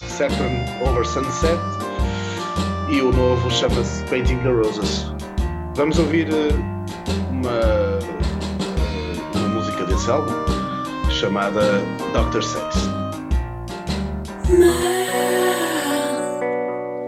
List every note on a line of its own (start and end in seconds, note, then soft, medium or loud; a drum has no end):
0.00 0.25 F3 medium
0.00 0.25 A#3 medium
0.00 0.25 D4 medium
0.00 0.25 F4 medium
0.00 0.25 A#4 medium
0.10 0.27 A#2 medium
0.10 0.27 F3 medium
0.10 closed hi-hat soft
0.28 0.65 D2 medium
0.28 0.63 A#2 medium
0.28 0.63 G3 medium
0.28 0.62 A#3 soft
0.28 0.62 D4 soft
0.28 0.62 F4 soft
0.28 0.62 A#4 medium
0.28 0.90 F5 medium
0.28 snare medium
0.28 closed hi-hat medium
0.67 0.84 A#2 medium
0.67 0.84 G3 medium
0.67 closed hi-hat medium
0.85 1.22 D#2 medium
0.85 1.19 A#2 medium
0.85 1.19 F3 medium
0.85 1.84 D5 loud
0.85 kick medium
0.85 closed hi-hat medium
1.23 1.40 A#2 medium
1.23 1.41 F3 medium
1.23 closed hi-hat medium
1.42 1.78 G2 medium
1.42 1.76 A#2 medium
1.42 1.76 G3 medium
1.42 kick medium
1.42 snare loud
1.42 closed hi-hat medium
1.80 1.97 A#2 medium
1.80 1.97 G3 medium
1.80 2.51 A#3 medium
1.80 2.52 D4 medium
1.80 2.51 F4 medium
1.80 2.52 G4 medium
1.80 2.04 C5 medium
1.80 closed hi-hat medium
1.99 2.35 G2 medium
1.99 2.33 A#2 medium
1.99 2.33 F3 medium
1.99 2.41 A#4 medium
1.99 kick loud
1.99 closed hi-hat medium
2.37 2.54 A#2 medium
2.37 2.54 F3 medium
2.37 3.13 D5 medium
2.37 snare soft
2.37 closed hi-hat medium
2.56 2.92 F2 medium
2.56 2.89 A#2 medium
2.56 2.90 G3 medium
2.56 snare medium
2.56 closed hi-hat medium
2.93 3.10 A#2 medium
2.93 3.10 G3 medium
2.93 closed hi-hat medium
3.12 3.49 F2 medium
3.12 3.46 A#2 medium
3.12 3.46 F3 medium
3.12 3.66 C5 medium
3.12 kick medium
3.12 closed hi-hat medium
3.49 3.67 A#2 medium
3.49 3.67 F3 medium
3.49 3.67 A#3 medium
3.49 3.67 D4 medium
3.49 3.67 F4 medium
3.49 3.67 A#4 medium
3.49 closed hi-hat medium
3.69 4.05 D#2 medium
3.69 4.03 A#2 medium
3.69 4.03 G3 medium
3.69 4.79 A#4 medium
3.69 kick medium
3.69 snare loud
3.69 closed hi-hat medium
4.07 4.24 A#2 medium
4.07 4.24 G3 medium
4.07 closed hi-hat medium
4.25 4.62 A#1 medium
4.25 4.60 A#2 medium
4.25 4.60 F3 medium
4.25 kick loud
4.25 closed hi-hat medium
4.63 4.81 A#2 medium
4.63 4.81 F3 medium
4.63 snare soft
4.63 closed hi-hat medium
4.82 5.19 D2 medium
4.82 5.16 A#2 medium
4.82 5.16 G3 medium
4.82 snare medium
4.82 closed hi-hat medium
5.19 5.37 A#2 medium
5.19 5.38 G3 medium
5.19 closed hi-hat medium
5.38 5.74 D#2 medium
5.38 5.73 A#2 medium
5.38 5.73 F3 medium
5.38 kick medium
5.38 closed hi-hat medium
5.75 5.94 A#2 medium
5.75 5.94 F3 medium
5.75 closed hi-hat medium
5.93 6.31 G2 medium
5.93 6.29 A#2 medium
5.93 6.29 G3 medium
5.93 kick medium
5.93 snare loud
5.93 closed hi-hat medium
6.31 6.50 A#2 medium
6.31 6.51 G3 medium
6.31 6.49 A#3 medium
6.31 6.49 D4 medium
6.31 6.49 F4 medium
6.31 6.49 A#4 medium
6.31 closed hi-hat medium
6.49 6.87 G2 medium
6.49 6.86 A#2 medium
6.49 6.86 F3 medium
6.49 kick loud
6.49 closed hi-hat medium
6.87 7.06 A#2 medium
6.87 7.07 F3 medium
6.87 snare soft
6.87 closed hi-hat medium
7.06 7.44 F2 medium
7.06 7.42 A#2 medium
7.06 7.42 G3 medium
7.06 snare medium
7.06 closed hi-hat medium
7.43 7.63 A#2 medium
7.43 7.64 G3 medium
7.43 7.62 A#3 medium
7.43 7.62 D4 medium
7.43 7.62 F4 medium
7.43 7.62 A#4 medium
7.43 closed hi-hat medium
7.62 8.00 F2 medium
7.62 7.99 A#2 medium
7.62 7.99 F3 medium
7.62 kick medium
7.62 closed hi-hat medium
8.00 8.19 A#2 medium
8.00 8.20 F3 medium
8.00 closed hi-hat medium
8.20 8.57 D#2 medium
8.20 8.55 A#2 medium
8.20 8.55 G3 medium
8.20 kick medium
8.20 snare medium
8.40 snare medium
8.60 8.77 A#2 medium
8.60 8.77 G3 medium
8.60 snare loud
8.77 9.14 D#2 medium
8.77 9.12 D#3 medium
8.77 9.12 A#3 medium
8.77 kick loud
8.77 closed hi-hat medium
8.77 crash medium
9.14 9.33 D#3 medium
9.14 9.34 A#3 medium
9.14 closed hi-hat soft
9.33 9.71 G2 medium
9.33 9.69 D#3 medium
9.33 9.69 C4 medium
9.33 9.88 D#5 loud
9.33 snare medium
9.33 closed hi-hat medium
9.70 9.90 D#3 medium
9.70 9.90 C4 medium
9.70 closed hi-hat medium
9.90 10.27 G2 medium
9.90 10.25 D#3 medium
9.90 10.26 A#3 medium
9.90 10.89 D5 loud
9.90 kick loud
9.90 closed hi-hat medium
10.28 10.46 D#3 medium
10.28 10.46 A#3 medium
10.28 10.47 A#3 medium
10.28 10.46 D#4 medium
10.28 10.46 G4 medium
10.28 10.47 A#4 medium
10.28 closed hi-hat medium
10.47 10.84 C3 medium
10.47 10.82 D#3 medium
10.47 10.82 C4 medium
10.47 kick medium
10.47 snare loud
10.47 closed hi-hat medium
10.85 11.03 D#3 medium
10.85 11.03 C4 medium
10.85 11.10 C5 medium
10.85 closed hi-hat medium
11.04 11.41 C3 medium
11.04 11.39 D#3 medium
11.04 11.39 A#3 medium
11.04 12.00 A#4 medium
11.04 kick loud
11.04 closed hi-hat medium
11.42 11.60 D#3 medium
11.42 11.60 A#3 medium
11.42 closed hi-hat medium
11.60 11.97 A#2 medium
11.60 11.95 D#3 medium
11.60 11.95 C4 medium
11.60 snare loud
11.60 closed hi-hat medium
11.99 12.16 D#3 medium
11.99 12.16 A#3 medium
11.99 12.17 C4 medium
11.99 12.16 D#4 medium
11.99 12.16 G4 medium
11.99 12.16 A#4 medium
11.99 12.21 C5 medium
11.99 closed hi-hat medium
12.18 12.54 A#2 medium
12.18 12.52 D#3 medium
12.18 12.52 A#3 medium
12.18 12.60 D5 medium
12.18 kick loud
12.18 closed hi-hat medium
12.55 12.73 D#3 medium
12.55 12.73 A#3 medium
12.55 13.13 D#5 medium
12.55 closed hi-hat medium
12.74 13.11 G2 medium
12.74 13.08 D#3 medium
12.74 13.09 C4 medium
12.74 kick medium
12.74 snare loud
12.74 closed hi-hat medium
13.12 13.29 D#3 medium
13.12 13.29 C4 medium
13.12 closed hi-hat medium
13.31 13.67 A#1 medium
13.31 13.65 A#2 medium
13.31 13.65 F3 medium
13.31 kick loud
13.31 closed hi-hat medium
13.68 13.86 A#2 medium
13.68 13.86 F3 medium
13.68 snare soft
13.68 closed hi-hat soft
13.87 14.23 D2 medium
13.87 14.22 A#2 medium
13.87 14.22 G3 medium
13.87 snare medium
13.87 closed hi-hat medium
14.25 14.44 A#2 medium
14.25 14.44 G3 medium
14.25 closed hi-hat medium
14.44 14.81 D#2 medium
14.44 14.79 A#2 medium
14.44 14.79 F3 medium
14.44 kick medium
14.44 closed hi-hat medium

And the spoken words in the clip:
Saturn Over Sunset, e o novo chama-se Painting the Roses. Vamos ouvir eh, uma, eh, uma música desse álbum chamada Doctor Says. Man,